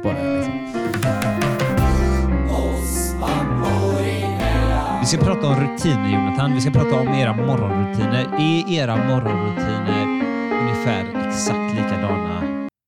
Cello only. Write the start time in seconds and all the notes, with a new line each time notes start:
0.05 D#4
0.12 C#4
0.43 C4
0.74 A#3
1.04 G#3
1.68 G3
2.31 F3
4.86 G3
5.18 G#3
5.50 A#3
5.81 C4
6.45 C4
6.76 A#3
7.08 G#3
7.40 G3
8.96 G#3
9.28 F3
9.89 C4
10.21 A#3
11.15 G#3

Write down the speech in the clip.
på det. Liksom. Vi ska prata om rutiner, Jonathan. Vi ska prata om era morgonrutiner. Är era morgonrutiner ungefär exakt likadana